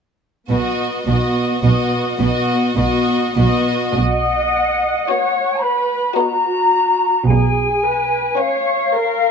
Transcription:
0.49 B1 B2 B3 F#4 D#5
1.07 B1 B2 B3 F#4 D#5
1.63 B1 B2 B3 F#4 D#5
2.19 B1 B2 B3 F#4 D#5
2.76 B1 B2 B3 F#4 D#5
3.36 B1 B2 B3 F#4 D#5
3.95 B1 B2 D#5 F#5
5.07 B3 F#4 C#5 D#5
5.60 B4 B5
6.15 B3 F#4 D#5 A#5
7.26 B1 B2 G#4 G#5
7.84 B4
8.37 C#4 C#5 F5
8.96 A#4

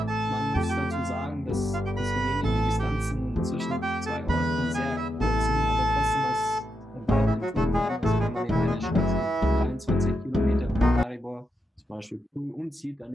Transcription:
Already playing: A1 A2 E3 A3 C4 A4
0.08 A4 A5
0.53 F2 F3 A3 C4 G4 G5
0.58 A4
0.63 A5
0.69 G4 G5
0.91 F4 F5
1.47 G1 G2 D3 G3 B3
1.51 G4
1.74 F4 F5
1.86 G4 G5
1.97 B4 B5
2.41 A1 A2 E3 A3 C4 A4 A5
2.45 A4
2.79 G4 G5
3.34 F2 F3 A3 C4
3.38 G4
3.60 E4 E5
3.71 F4 F5
3.82 G4 G5
4.06 A4 A5
4.27 E2 D3 E3 G#3 B3 E4 B4 B5
4.74 G#4 G#5
4.97 E4 E5
5.19 A1 A2 C3 A3 B3 E4 A4 A5
7.08 A1 A2 C#3 E3 A3 C#4 E4
7.26 E3 E4
7.41 F#3 F#4
7.56 E1 E2 C#3 E3 A3 E4 A4
7.74 G#3 G#4
7.89 F#3 F#4
8.03 A1 A2 C#3 E3 A3 E4 A4
8.20 G#3 G#4
8.35 F#3 F#4
8.49 E1 E2 C#3 E3 A3 E4
8.67 G#3 G#4
8.79 D#2 F#4
8.83 E2 F#3
8.90 F2
8.95 F#1 F#2 C#3 E3 F#3 A3 E4
9.41 C#2 C#3 F#3 A3 E4
9.88 F#1 F#2 C#3 F#3 A3 E4
10.34 C#2 C#3 F#3 A3 E4
10.64 G#1
10.69 A1
10.75 A#1
10.80 B1 B2 D#3 F#3 B3 D#4 F#4
10.97 F#3 F#4

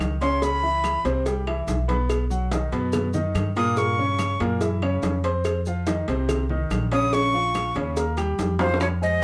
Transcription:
Already playing: D#3 D#4 D#5
0.00 C#2, cowbell, high conga, claves, maracas
0.21 C#3 C#4 C#5 C6, cowbell, high conga, maracas
0.42 C#3 C#4 C#5 B5, cowbell, high conga, maracas
0.63 E3 E4 E5, high conga
0.84 cowbell, high conga, claves, maracas
1.04 C2 C3 C4 C5, cowbell, high conga, maracas
1.26 G3 G4 G5, cowbell, high conga, maracas
1.47 E3 E4 E5, cowbell, high conga, claves
1.67 B1, cowbell, high conga, maracas
1.88 B3 B4 B5, cowbell, high conga, maracas
2.10 cowbell, high conga, claves, maracas
2.30 F#3 F#4 F#5, high conga, maracas
2.51 D#3 D#4 D#5, cowbell, high conga, maracas
2.72 F#2 B2 B3 B4, cowbell, high conga, maracas
2.93 cowbell, high conga, low conga, claves, maracas
3.13 D#3 D#4 D#5, high conga, low conga, maracas
3.35 G2, cowbell, high conga, claves, maracas
3.56 A#2 A#3 A#4 D#6, cowbell, high conga, maracas
3.77 A#2 A#3 A#4 C#6, cowbell, high conga, maracas
3.98 C#3 C#4 C#5, high conga
4.19 cowbell, high conga, claves, maracas
4.40 F#2 A#2 A#3 A#4, cowbell, high conga, maracas
4.61 E3 E4 E5, cowbell, high conga, maracas
4.82 C#3 C#4 C#5, cowbell, high conga, claves
5.03 F2, cowbell, high conga, maracas
5.24 C4 C5 C6, cowbell, maracas
5.44 cowbell, high conga, claves, maracas
5.66 F3 F4 F5, high conga, maracas
5.87 D#3 D#4 D#5, cowbell, high conga, maracas
6.08 C2 C3 C4 C5, cowbell, high conga, maracas
6.29 cowbell, high conga, low conga, claves, maracas
6.49 D#3 D#4 D#5, high conga, low conga
6.70 A#1, cowbell, high conga, claves, maracas
6.92 C#3 C#4 C#5 D#6, cowbell, high conga, maracas
7.13 C#3 C#4 C#5 C#6, cowbell, high conga, maracas
7.34 F3 F4 F5, high conga
7.54 cowbell, high conga, claves, maracas
7.75 D#2 C#3 C#4 C#5, cowbell, high conga, maracas
7.96 A#3 A#4 A#5, cowbell, high conga, maracas
8.17 G3 G4 G5, cowbell, high conga, claves, maracas
8.39 F2, cowbell, high conga, maracas
8.59 F4 C5 F5 F6, cowbell, high bongo, high conga, maracas
8.74 low bongo
8.80 C#5, high bongo, high conga, claves, maracas
9.02 G#3 G#4 C5 D#5, high conga

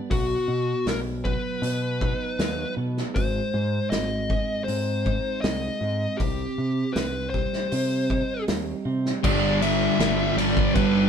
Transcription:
Already playing: G3 B3 D4
0.11 B1 B2 F#4, kick, open hi-hat
0.48 B2
0.86 B1 B3 A#4, snare, open hi-hat
1.24 F#3 B4, kick
1.62 B2 B3, open hi-hat
2.01 D#4, kick
2.39 D#2 F#3, snare, open hi-hat
2.77 B2 B3
2.97 snare
3.15 G#1 G#2 C5, kick, open hi-hat
3.54 G#2
3.90 G#1 C4 D#5, snare, open hi-hat
4.30 G#3, kick
4.64 G#2 C4 C5
4.68 open hi-hat
5.06 D#4, kick
5.41 C2 G#3 D#5, snare, open hi-hat
5.81 G#2 C4
6.17 C2 C3 G4, kick, open hi-hat
6.58 C3
6.93 C2 C4 B4, snare, open hi-hat
7.30 C5
7.34 G3, kick
7.53 snare
7.72 C3 C4, open hi-hat
8.10 D#4, kick
8.48 D#2 G3, snare, open hi-hat
8.85 C3 C4
9.06 snare
9.23 G1 G2 D3 G3 D5, kick, crash
9.61 G2 D3 G3 E5, ride
9.99 G1 G2 D3 G3, snare, ride
10.36 G1 G2 D3 G3 D5, ride
10.57 kick
10.74 G1 G2 D3 G3 B4, kick, ride

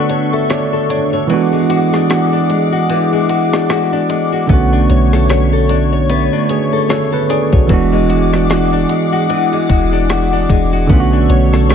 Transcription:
Already playing: D3 A3 B3 D4 F#4 A4 C#5 C#6
0.10 C#5, closed hi-hat
0.33 A4 E5
0.50 C#5 D5, cross-stick, closed hi-hat
0.73 A4
0.89 D4 C#5, closed hi-hat
1.13 A4 C#5
1.27 E3 G#3 B3 G#4 F#5 D6, closed hi-hat
1.32 D4 F#4
1.53 G#3
1.69 F#4, closed hi-hat
1.93 D4, cross-stick
2.10 F#4, cross-stick, closed hi-hat
2.33 D4
2.49 G#3, closed hi-hat
2.72 F#4
2.89 E3, closed hi-hat
3.13 G#3
3.29 F#4, closed hi-hat
3.53 D4, cross-stick
3.69 F#4, cross-stick, closed hi-hat
3.92 D4
4.09 G#3, closed hi-hat
4.32 F#4
4.47 B1 D3 A3 B3 C#5 C#6, kick, closed hi-hat
4.52 C#4 F#4
4.72 D4
4.89 B1 C#5, closed hi-hat
5.13 A4, cross-stick
5.29 C#5, cross-stick, closed hi-hat
5.53 A4
5.69 D4, closed hi-hat
5.93 C#5
6.09 B3, closed hi-hat
6.32 D4
6.49 G#4 C#5, closed hi-hat
6.73 A4
6.89 A4 C#5, cross-stick, closed hi-hat
7.12 A4 B4
7.29 D4 G#4, closed hi-hat
7.52 B1 F#4 C#5, kick
7.67 E1 E3 G#3 B3 G#4 F#5 D6, kick, closed hi-hat
7.72 D4 F#4
7.92 G#3
8.09 F#4, closed hi-hat
8.32 D4, cross-stick
8.49 F#4, cross-stick, closed hi-hat
8.73 D4
8.89 G#3, closed hi-hat
9.12 F#4
9.29 E3, closed hi-hat
9.53 G#3
9.69 E1 F#4, kick, closed hi-hat
9.93 D4
10.09 F#4, cross-stick, closed hi-hat
10.33 D4
10.49 E1 G#3, kick, closed hi-hat
10.73 F#4
10.87 B1 D3 A3 B3 A4 C#5 C#6, kick, closed hi-hat
10.92 C#4 F4
11.00 F#4
11.13 D4
11.29 B1 C#5, closed hi-hat
11.53 A4, cross-stick
11.69 C#5, cross-stick, closed hi-hat

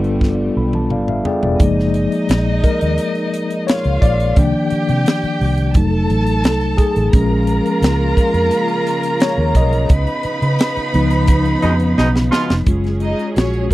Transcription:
Already playing: G1 F3 G3 A3 B3 D4 F4 A4 B4
0.04 closed hi-hat
0.21 kick, snare
0.56 B1 B5
0.73 A5, high tom
0.90 G1 D5 F5, mid tom
1.08 E5 F5, mid tom
1.25 G#4 D5 G5, floor tom
1.43 E1 D5, floor tom
1.58 F#1 F3 G#3 A#3 D#4 D#5, kick, closed hi-hat
1.80 snare
1.94 closed hi-hat
2.12 closed hi-hat
2.29 A#1, snare, closed hi-hat
2.64 A#4, kick, closed hi-hat
2.81 D#2, closed hi-hat
2.98 closed hi-hat
3.15 closed hi-hat
3.34 closed hi-hat
3.50 closed hi-hat
3.67 F4 C#5 F5, snare, closed hi-hat
3.84 C#2, closed hi-hat
4.02 A#1 D5, kick, closed hi-hat
4.20 closed hi-hat
4.36 C2 D#3 F3 A#3 D4 G4 G5, kick, closed hi-hat
4.70 muted fingered electric bass stroke, closed hi-hat
4.89 C3, closed hi-hat
5.06 snare, closed hi-hat
5.23 muted fingered electric bass stroke, closed hi-hat
5.41 C2, open hi-hat
5.58 closed hi-hat
5.74 F1 F#3 A3 D#4 A4 A5, kick, closed hi-hat
6.10 A1, closed hi-hat
6.27 closed hi-hat
6.44 C2, snare, closed hi-hat
6.61 closed hi-hat
6.78 G#4, kick, closed hi-hat
6.96 A1, closed hi-hat
7.12 A#1 C#3 F3 G#3 A#3 C#4 F4 A#4 A#5, kick, closed hi-hat
7.47 closed hi-hat
7.66 closed hi-hat
7.82 C#2, snare, closed hi-hat
8.17 A#4, kick, closed hi-hat
8.34 F2, closed hi-hat
8.51 closed hi-hat
8.68 closed hi-hat
8.87 closed hi-hat
9.03 closed hi-hat
9.20 C#5, snare, closed hi-hat
9.38 D#2
9.55 B1 D#5, kick, closed hi-hat
9.73 closed hi-hat
9.88 C#2 F3 B3 D#4 B4 B5, kick, closed hi-hat
10.07 closed hi-hat
10.23 muted fingered electric bass stroke, closed hi-hat
10.42 C#3, closed hi-hat
10.59 snare, closed hi-hat
10.77 muted fingered electric bass stroke, closed hi-hat
10.94 C#2 F3 B3 D#4, closed hi-hat
11.11 closed hi-hat
11.27 kick, closed hi-hat
11.45 closed hi-hat
11.62 F2 B2 G#3 D#4, closed hi-hat
11.80 closed hi-hat
11.98 B1 B2 G#3 D#4, snare
12.16 snare
12.32 B2 G#3 F4, snare
12.50 F1, snare
12.66 F#1 F#3 G#3 C#4 F4 G#4, kick, closed hi-hat
12.84 snare, closed hi-hat
13.00 D#4 D#5, closed hi-hat
13.19 closed hi-hat
13.36 A#1 C#4 F#4 C#5, snare, closed hi-hat
13.54 closed hi-hat
13.71 kick

